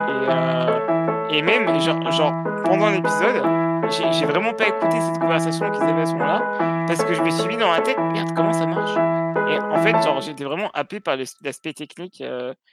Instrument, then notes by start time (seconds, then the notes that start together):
grand piano
0.08 G#3 G#4 B4
0.28 E3 E4 E5
0.67 A3 A4 C#5
0.88 E3 E4 E5
1.07 A3 A4 C#5
1.47 A3 A4 C#5
1.66 E3 E4 E5
2.05 E3 E4 E5
2.45 G#3 G#4 B4
2.64 E3 E4 E5
3.04 G#3 G#4 B4
3.23 G#3 G#4 B4
3.44 E3 E4 E5
3.83 A3 A4 C#5
4.03 E3 E4 E5
4.22 A3 A4 C#5
4.62 A3 A4 C#5
4.82 E3 E4 E5
5.21 E3 E4 E5
5.61 G#3 G#4 B4
5.80 E3 E4 E5
6.20 G#3 G#4 B4
6.39 G#3 G#4 B4
6.59 E3 E4 E5
6.99 A3 A4 C#5
7.18 E3 E4 E5
7.38 A3 A4 C#5
7.77 A3 A4 C#5
7.97 E3 E4 E5
8.37 E3 E4 E5
8.76 G#3 G#4 B4
8.96 E3 E4 E5
9.36 G#3 G#4 B4
9.55 G#3 G#4 B4
9.75 E3 E4 E5
9.93 A3 E4 A4 C#5 E5 A5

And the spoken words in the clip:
Et, euh, et même, genre, genre pendant l'épisode, j'ai j'ai vraiment pas écouté cette conversation qu'ils avaient à ce moment-là, parce que je me suis mis dans la tête, merde, comment ça marche? Et en fait, genre, j'étais vraiment happé par l'aspect technique euh,